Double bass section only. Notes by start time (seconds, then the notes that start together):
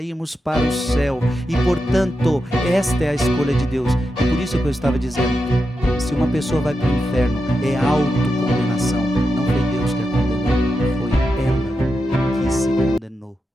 0.55 B1
0.88 B1
1.22 B1
1.55 B1
1.88 B1
2.21 B1
2.54 B1
2.87 B1
3.20 B1
3.53 B1
3.86 B1
4.19 B1
4.52 B1
4.85 B1
5.17 B1
5.50 B1
5.83 B1
6.17 B1
6.50 B1
6.82 B1
7.16 B1
7.49 B1
7.82 B1
8.15 B1
8.48 B1
8.81 B1
9.14 B1
9.47 B1
9.80 B1
10.14 B1
10.47 B1
10.80 B1
11.14 C2
11.47 C2
11.80 C2
12.13 C2
12.45 C2
12.78 C2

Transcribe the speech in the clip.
irmos para o céu. E, portanto, esta é a escolha de Deus. E por isso que eu estava dizendo: se uma pessoa vai para o inferno, é autocondenação. Não foi Deus que a condenou, foi ela que se condenou